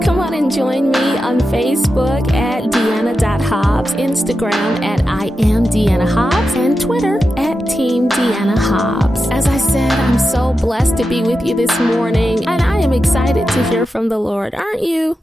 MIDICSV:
0, 0, Header, 1, 4, 480
1, 0, Start_track
1, 0, Key_signature, -1, "minor"
1, 0, Tempo, 895522
1, 29, Time_signature, 4, 2, 24, 8
1, 7421, End_track
2, 0, Start_track
2, 0, Title_t, "Analog polysynth"
2, 0, Program_c, 0, 90
2, 0, Control_c, 0, 64, 127
2, 17, Note_on_c, 0, 55, 90
2, 23, Note_on_c, 0, 58, 78
2, 28, Note_on_c, 0, 62, 77
2, 33, Note_on_c, 0, 64, 91
2, 36, Control_c, 0, 64, 0
2, 130, Control_c, 0, 64, 127
2, 1195, Note_off_c, 0, 55, 0
2, 1197, Note_off_c, 0, 58, 0
2, 1200, Note_off_c, 0, 62, 0
2, 1203, Note_off_c, 0, 64, 0
2, 1219, Note_on_c, 0, 55, 84
2, 1224, Note_on_c, 0, 58, 78
2, 1230, Note_on_c, 0, 62, 77
2, 1235, Note_on_c, 0, 64, 97
2, 1916, Note_off_c, 0, 55, 0
2, 1918, Note_off_c, 0, 58, 0
2, 1921, Note_off_c, 0, 62, 0
2, 1924, Note_off_c, 0, 64, 0
2, 1939, Note_on_c, 0, 53, 80
2, 1945, Note_on_c, 0, 57, 77
2, 1950, Note_on_c, 0, 60, 71
2, 1956, Note_on_c, 0, 62, 91
2, 1957, Control_c, 0, 64, 0
2, 2052, Control_c, 0, 64, 127
2, 3116, Note_off_c, 0, 53, 0
2, 3118, Note_off_c, 0, 57, 0
2, 3121, Note_off_c, 0, 60, 0
2, 3124, Note_off_c, 0, 62, 0
2, 3141, Note_on_c, 0, 53, 89
2, 3147, Note_on_c, 0, 57, 84
2, 3152, Note_on_c, 0, 60, 86
2, 3157, Note_on_c, 0, 65, 105
2, 3836, Note_off_c, 0, 53, 0
2, 3839, Note_off_c, 0, 57, 0
2, 3842, Note_off_c, 0, 60, 0
2, 3844, Note_off_c, 0, 65, 0
2, 3863, Note_on_c, 0, 55, 87
2, 3868, Note_on_c, 0, 57, 79
2, 3873, Note_on_c, 0, 60, 79
2, 3876, Control_c, 0, 64, 0
2, 3878, Note_on_c, 0, 64, 96
2, 3967, Control_c, 0, 64, 127
2, 5037, Note_off_c, 0, 55, 0
2, 5040, Note_off_c, 0, 57, 0
2, 5042, Note_off_c, 0, 60, 0
2, 5045, Note_off_c, 0, 64, 0
2, 5065, Note_on_c, 0, 55, 84
2, 5067, Note_on_c, 0, 57, 79
2, 5069, Note_on_c, 0, 60, 76
2, 5073, Note_on_c, 0, 64, 95
2, 5533, Note_off_c, 0, 55, 0
2, 5534, Note_off_c, 0, 57, 0
2, 5535, Note_off_c, 0, 60, 0
2, 5537, Note_off_c, 0, 64, 0
2, 5555, Control_c, 0, 64, 0
2, 5636, Control_c, 0, 64, 127
2, 5779, Note_on_c, 0, 53, 81
2, 5784, Note_on_c, 0, 57, 74
2, 5789, Note_on_c, 0, 60, 76
2, 5794, Note_on_c, 0, 64, 95
2, 6955, Note_off_c, 0, 53, 0
2, 6958, Note_off_c, 0, 57, 0
2, 6961, Note_off_c, 0, 60, 0
2, 6963, Note_off_c, 0, 64, 0
2, 6980, Note_on_c, 0, 53, 94
2, 6986, Note_on_c, 0, 57, 84
2, 6991, Note_on_c, 0, 60, 84
2, 6997, Note_on_c, 0, 65, 104
2, 7421, Note_off_c, 0, 53, 0
2, 7421, Note_off_c, 0, 57, 0
2, 7421, Note_off_c, 0, 60, 0
2, 7421, Note_off_c, 0, 65, 0
2, 7421, End_track
3, 0, Start_track
3, 0, Title_t, "Slap bass"
3, 0, Program_c, 1, 36
3, 747, Note_on_c, 1, 36, 84
3, 826, Note_off_c, 1, 36, 0
3, 988, Note_on_c, 1, 36, 85
3, 1280, Note_off_c, 1, 36, 0
3, 1708, Note_on_c, 1, 31, 86
3, 1863, Note_off_c, 1, 31, 0
3, 1948, Note_on_c, 1, 34, 92
3, 2026, Note_off_c, 1, 34, 0
3, 2668, Note_on_c, 1, 29, 86
3, 2746, Note_off_c, 1, 29, 0
3, 2908, Note_on_c, 1, 34, 71
3, 3320, Note_off_c, 1, 34, 0
3, 3388, Note_on_c, 1, 38, 85
3, 3466, Note_off_c, 1, 38, 0
3, 4589, Note_on_c, 1, 33, 85
3, 4666, Note_off_c, 1, 33, 0
3, 4828, Note_on_c, 1, 33, 85
3, 5120, Note_off_c, 1, 33, 0
3, 5188, Note_on_c, 1, 36, 74
3, 5480, Note_off_c, 1, 36, 0
3, 5547, Note_on_c, 1, 38, 75
3, 5703, Note_off_c, 1, 38, 0
3, 5788, Note_on_c, 1, 38, 92
3, 5866, Note_off_c, 1, 38, 0
3, 6508, Note_on_c, 1, 33, 91
3, 6586, Note_off_c, 1, 33, 0
3, 6748, Note_on_c, 1, 38, 75
3, 7160, Note_off_c, 1, 38, 0
3, 7228, Note_on_c, 1, 43, 93
3, 7306, Note_off_c, 1, 43, 0
3, 7421, End_track
4, 0, Start_track
4, 0, Title_t, "Drums"
4, 28, Note_on_c, 9, 36, 117
4, 28, Note_on_c, 9, 42, 81
4, 81, Note_off_c, 9, 36, 0
4, 82, Note_off_c, 9, 42, 0
4, 149, Note_on_c, 9, 42, 34
4, 203, Note_off_c, 9, 42, 0
4, 268, Note_on_c, 9, 42, 34
4, 322, Note_off_c, 9, 42, 0
4, 389, Note_on_c, 9, 42, 33
4, 443, Note_off_c, 9, 42, 0
4, 508, Note_on_c, 9, 39, 111
4, 508, Note_on_c, 9, 42, 86
4, 561, Note_off_c, 9, 39, 0
4, 561, Note_off_c, 9, 42, 0
4, 629, Note_on_c, 9, 42, 36
4, 683, Note_off_c, 9, 42, 0
4, 748, Note_on_c, 9, 42, 59
4, 802, Note_off_c, 9, 42, 0
4, 869, Note_on_c, 9, 42, 36
4, 922, Note_off_c, 9, 42, 0
4, 988, Note_on_c, 9, 36, 114
4, 988, Note_on_c, 9, 42, 88
4, 1042, Note_off_c, 9, 36, 0
4, 1042, Note_off_c, 9, 42, 0
4, 1110, Note_on_c, 9, 42, 35
4, 1163, Note_off_c, 9, 42, 0
4, 1228, Note_on_c, 9, 36, 90
4, 1229, Note_on_c, 9, 39, 38
4, 1229, Note_on_c, 9, 42, 62
4, 1281, Note_off_c, 9, 36, 0
4, 1282, Note_off_c, 9, 39, 0
4, 1282, Note_off_c, 9, 42, 0
4, 1350, Note_on_c, 9, 42, 36
4, 1404, Note_off_c, 9, 42, 0
4, 1469, Note_on_c, 9, 39, 111
4, 1469, Note_on_c, 9, 42, 84
4, 1523, Note_off_c, 9, 39, 0
4, 1523, Note_off_c, 9, 42, 0
4, 1590, Note_on_c, 9, 42, 36
4, 1644, Note_off_c, 9, 42, 0
4, 1708, Note_on_c, 9, 36, 57
4, 1709, Note_on_c, 9, 42, 57
4, 1761, Note_off_c, 9, 36, 0
4, 1762, Note_off_c, 9, 42, 0
4, 1829, Note_on_c, 9, 42, 38
4, 1883, Note_off_c, 9, 42, 0
4, 1948, Note_on_c, 9, 36, 109
4, 1948, Note_on_c, 9, 42, 79
4, 1948, Note_on_c, 9, 69, 41
4, 2001, Note_off_c, 9, 36, 0
4, 2002, Note_off_c, 9, 42, 0
4, 2002, Note_off_c, 9, 69, 0
4, 2069, Note_on_c, 9, 39, 34
4, 2069, Note_on_c, 9, 42, 32
4, 2069, Note_on_c, 9, 69, 23
4, 2123, Note_off_c, 9, 39, 0
4, 2123, Note_off_c, 9, 42, 0
4, 2123, Note_off_c, 9, 69, 0
4, 2188, Note_on_c, 9, 42, 33
4, 2241, Note_off_c, 9, 42, 0
4, 2308, Note_on_c, 9, 42, 35
4, 2308, Note_on_c, 9, 69, 47
4, 2362, Note_off_c, 9, 42, 0
4, 2362, Note_off_c, 9, 69, 0
4, 2427, Note_on_c, 9, 39, 113
4, 2427, Note_on_c, 9, 42, 86
4, 2427, Note_on_c, 9, 69, 41
4, 2481, Note_off_c, 9, 39, 0
4, 2481, Note_off_c, 9, 42, 0
4, 2481, Note_off_c, 9, 69, 0
4, 2549, Note_on_c, 9, 42, 35
4, 2549, Note_on_c, 9, 69, 25
4, 2603, Note_off_c, 9, 42, 0
4, 2603, Note_off_c, 9, 69, 0
4, 2668, Note_on_c, 9, 36, 59
4, 2668, Note_on_c, 9, 42, 60
4, 2722, Note_off_c, 9, 36, 0
4, 2722, Note_off_c, 9, 42, 0
4, 2789, Note_on_c, 9, 42, 37
4, 2789, Note_on_c, 9, 69, 53
4, 2842, Note_off_c, 9, 42, 0
4, 2842, Note_off_c, 9, 69, 0
4, 2908, Note_on_c, 9, 36, 115
4, 2908, Note_on_c, 9, 42, 85
4, 2908, Note_on_c, 9, 69, 41
4, 2962, Note_off_c, 9, 36, 0
4, 2962, Note_off_c, 9, 42, 0
4, 2962, Note_off_c, 9, 69, 0
4, 3029, Note_on_c, 9, 42, 36
4, 3029, Note_on_c, 9, 69, 26
4, 3083, Note_off_c, 9, 42, 0
4, 3083, Note_off_c, 9, 69, 0
4, 3148, Note_on_c, 9, 36, 97
4, 3148, Note_on_c, 9, 42, 60
4, 3202, Note_off_c, 9, 36, 0
4, 3202, Note_off_c, 9, 42, 0
4, 3270, Note_on_c, 9, 42, 37
4, 3270, Note_on_c, 9, 69, 49
4, 3323, Note_off_c, 9, 42, 0
4, 3323, Note_off_c, 9, 69, 0
4, 3388, Note_on_c, 9, 39, 108
4, 3388, Note_on_c, 9, 42, 86
4, 3388, Note_on_c, 9, 69, 43
4, 3442, Note_off_c, 9, 39, 0
4, 3442, Note_off_c, 9, 42, 0
4, 3442, Note_off_c, 9, 69, 0
4, 3509, Note_on_c, 9, 42, 33
4, 3509, Note_on_c, 9, 69, 25
4, 3562, Note_off_c, 9, 42, 0
4, 3562, Note_off_c, 9, 69, 0
4, 3628, Note_on_c, 9, 42, 57
4, 3682, Note_off_c, 9, 42, 0
4, 3749, Note_on_c, 9, 42, 37
4, 3749, Note_on_c, 9, 69, 50
4, 3802, Note_off_c, 9, 42, 0
4, 3802, Note_off_c, 9, 69, 0
4, 3868, Note_on_c, 9, 36, 107
4, 3868, Note_on_c, 9, 42, 84
4, 3868, Note_on_c, 9, 69, 44
4, 3921, Note_off_c, 9, 42, 0
4, 3921, Note_off_c, 9, 69, 0
4, 3922, Note_off_c, 9, 36, 0
4, 3989, Note_on_c, 9, 42, 36
4, 3989, Note_on_c, 9, 69, 25
4, 4043, Note_off_c, 9, 42, 0
4, 4043, Note_off_c, 9, 69, 0
4, 4108, Note_on_c, 9, 42, 34
4, 4162, Note_off_c, 9, 42, 0
4, 4230, Note_on_c, 9, 42, 34
4, 4230, Note_on_c, 9, 69, 52
4, 4284, Note_off_c, 9, 42, 0
4, 4284, Note_off_c, 9, 69, 0
4, 4349, Note_on_c, 9, 39, 107
4, 4349, Note_on_c, 9, 42, 85
4, 4349, Note_on_c, 9, 69, 44
4, 4403, Note_off_c, 9, 39, 0
4, 4403, Note_off_c, 9, 42, 0
4, 4403, Note_off_c, 9, 69, 0
4, 4471, Note_on_c, 9, 42, 36
4, 4471, Note_on_c, 9, 69, 26
4, 4524, Note_off_c, 9, 42, 0
4, 4524, Note_off_c, 9, 69, 0
4, 4590, Note_on_c, 9, 42, 59
4, 4644, Note_off_c, 9, 42, 0
4, 4711, Note_on_c, 9, 42, 37
4, 4711, Note_on_c, 9, 69, 53
4, 4764, Note_off_c, 9, 42, 0
4, 4764, Note_off_c, 9, 69, 0
4, 4828, Note_on_c, 9, 36, 110
4, 4830, Note_on_c, 9, 42, 83
4, 4830, Note_on_c, 9, 69, 45
4, 4882, Note_off_c, 9, 36, 0
4, 4884, Note_off_c, 9, 42, 0
4, 4884, Note_off_c, 9, 69, 0
4, 4952, Note_on_c, 9, 42, 36
4, 4952, Note_on_c, 9, 69, 27
4, 5006, Note_off_c, 9, 42, 0
4, 5006, Note_off_c, 9, 69, 0
4, 5068, Note_on_c, 9, 36, 89
4, 5070, Note_on_c, 9, 39, 33
4, 5070, Note_on_c, 9, 42, 64
4, 5122, Note_off_c, 9, 36, 0
4, 5123, Note_off_c, 9, 39, 0
4, 5123, Note_off_c, 9, 42, 0
4, 5192, Note_on_c, 9, 42, 37
4, 5192, Note_on_c, 9, 69, 54
4, 5246, Note_off_c, 9, 42, 0
4, 5246, Note_off_c, 9, 69, 0
4, 5311, Note_on_c, 9, 39, 104
4, 5311, Note_on_c, 9, 42, 84
4, 5311, Note_on_c, 9, 69, 42
4, 5364, Note_off_c, 9, 39, 0
4, 5364, Note_off_c, 9, 42, 0
4, 5364, Note_off_c, 9, 69, 0
4, 5431, Note_on_c, 9, 42, 33
4, 5431, Note_on_c, 9, 69, 25
4, 5485, Note_off_c, 9, 42, 0
4, 5485, Note_off_c, 9, 69, 0
4, 5550, Note_on_c, 9, 42, 56
4, 5604, Note_off_c, 9, 42, 0
4, 5671, Note_on_c, 9, 42, 36
4, 5671, Note_on_c, 9, 69, 52
4, 5725, Note_off_c, 9, 42, 0
4, 5725, Note_off_c, 9, 69, 0
4, 5788, Note_on_c, 9, 36, 112
4, 5790, Note_on_c, 9, 42, 83
4, 5790, Note_on_c, 9, 69, 45
4, 5842, Note_off_c, 9, 36, 0
4, 5844, Note_off_c, 9, 42, 0
4, 5844, Note_off_c, 9, 69, 0
4, 5912, Note_on_c, 9, 39, 32
4, 5912, Note_on_c, 9, 42, 36
4, 5912, Note_on_c, 9, 69, 27
4, 5965, Note_off_c, 9, 39, 0
4, 5965, Note_off_c, 9, 42, 0
4, 5965, Note_off_c, 9, 69, 0
4, 6030, Note_on_c, 9, 42, 36
4, 6084, Note_off_c, 9, 42, 0
4, 6151, Note_on_c, 9, 42, 35
4, 6151, Note_on_c, 9, 69, 52
4, 6205, Note_off_c, 9, 42, 0
4, 6205, Note_off_c, 9, 69, 0
4, 6270, Note_on_c, 9, 39, 110
4, 6270, Note_on_c, 9, 42, 90
4, 6270, Note_on_c, 9, 69, 47
4, 6323, Note_off_c, 9, 39, 0
4, 6323, Note_off_c, 9, 42, 0
4, 6323, Note_off_c, 9, 69, 0
4, 6391, Note_on_c, 9, 42, 36
4, 6391, Note_on_c, 9, 69, 27
4, 6444, Note_off_c, 9, 42, 0
4, 6444, Note_off_c, 9, 69, 0
4, 6508, Note_on_c, 9, 36, 55
4, 6510, Note_on_c, 9, 42, 59
4, 6562, Note_off_c, 9, 36, 0
4, 6564, Note_off_c, 9, 42, 0
4, 6631, Note_on_c, 9, 42, 37
4, 6631, Note_on_c, 9, 69, 55
4, 6685, Note_off_c, 9, 42, 0
4, 6685, Note_off_c, 9, 69, 0
4, 6748, Note_on_c, 9, 36, 103
4, 6751, Note_on_c, 9, 42, 87
4, 6751, Note_on_c, 9, 69, 45
4, 6802, Note_off_c, 9, 36, 0
4, 6804, Note_off_c, 9, 42, 0
4, 6804, Note_off_c, 9, 69, 0
4, 6872, Note_on_c, 9, 42, 36
4, 6872, Note_on_c, 9, 69, 26
4, 6926, Note_off_c, 9, 42, 0
4, 6926, Note_off_c, 9, 69, 0
4, 6988, Note_on_c, 9, 36, 91
4, 6991, Note_on_c, 9, 42, 64
4, 7042, Note_off_c, 9, 36, 0
4, 7044, Note_off_c, 9, 42, 0
4, 7112, Note_on_c, 9, 42, 35
4, 7112, Note_on_c, 9, 69, 54
4, 7165, Note_off_c, 9, 42, 0
4, 7165, Note_off_c, 9, 69, 0
4, 7231, Note_on_c, 9, 39, 111
4, 7231, Note_on_c, 9, 42, 88
4, 7231, Note_on_c, 9, 69, 44
4, 7284, Note_off_c, 9, 39, 0
4, 7284, Note_off_c, 9, 42, 0
4, 7284, Note_off_c, 9, 69, 0
4, 7351, Note_on_c, 9, 42, 36
4, 7351, Note_on_c, 9, 69, 26
4, 7405, Note_off_c, 9, 42, 0
4, 7405, Note_off_c, 9, 69, 0
4, 7421, End_track
0, 0, End_of_file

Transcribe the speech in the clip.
Come on and join me on Facebook at Dianna.Hobbs, in Instagram at I am Dianna Hobbs and Twitter at Team Dianna Hobbs. As I said, I'm so blessed to be with you this morning and I am excited to hear from the Lord, aren't you?